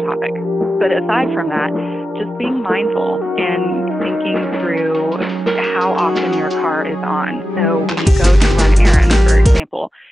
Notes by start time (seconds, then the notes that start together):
Already playing: F3 D4 G4 A#4
0.00 closed hi-hat
0.09 closed hi-hat
0.27 closed hi-hat, shaker
0.43 G4, closed hi-hat
0.61 snare, closed hi-hat, shaker
0.79 closed hi-hat
0.96 F4, closed hi-hat, shaker
1.13 E4, closed hi-hat
1.22 snare
1.31 closed hi-hat, shaker
1.48 D4, closed hi-hat
1.56 snare
1.65 closed hi-hat, shaker
1.74 snare
1.83 closed hi-hat
1.99 closed hi-hat, shaker
2.08 closed hi-hat
2.17 closed hi-hat
2.35 F#3 C#4 D#4, closed hi-hat, shaker
2.44 snare
2.52 closed hi-hat
2.61 closed hi-hat
2.69 A#4, snare, closed hi-hat, shaker
2.78 closed hi-hat
2.86 closed hi-hat
3.03 closed hi-hat, shaker
3.21 F#4, closed hi-hat
3.38 snare, closed hi-hat, shaker
3.56 closed hi-hat
3.73 F4, closed hi-hat, shaker
3.90 D#4, closed hi-hat
4.00 snare
4.07 closed hi-hat, shaker
4.25 closed hi-hat
4.34 snare
4.43 C#4, closed hi-hat, shaker
4.52 snare
4.60 closed hi-hat
4.77 closed hi-hat, shaker
4.86 closed hi-hat
4.94 closed hi-hat
5.12 G#4, closed hi-hat, shaker
5.20 snare
5.29 closed hi-hat
5.38 closed hi-hat
5.46 A#4, snare, closed hi-hat, shaker
5.55 closed hi-hat
5.64 closed hi-hat
5.81 closed hi-hat, shaker
5.98 F#4, closed hi-hat
6.15 snare, closed hi-hat, shaker
6.32 closed hi-hat
6.50 F#4, closed hi-hat, shaker
7.37 swell
7.90 clap
7.98 clap
8.07 G1 G3 D4 F4 G4 A#4, kick, closed hi-hat, crash, impact
8.15 closed hi-hat
8.24 snare, closed hi-hat, shaker
8.33 closed hi-hat
8.41 G4, snare, closed hi-hat
8.51 snare
8.58 snare, closed hi-hat, shaker
8.76 F4, closed hi-hat
8.85 snare, closed hi-hat
8.93 A1, kick, closed hi-hat, shaker
9.02 closed hi-hat
9.10 G4, snare, closed hi-hat
9.28 closed hi-hat, open hi-hat, shaker
9.46 A#4, kick, closed hi-hat
9.54 snare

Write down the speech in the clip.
topic. But aside from that, just being mindful and thinking through how often your car is on. So when you go to run errands, for example,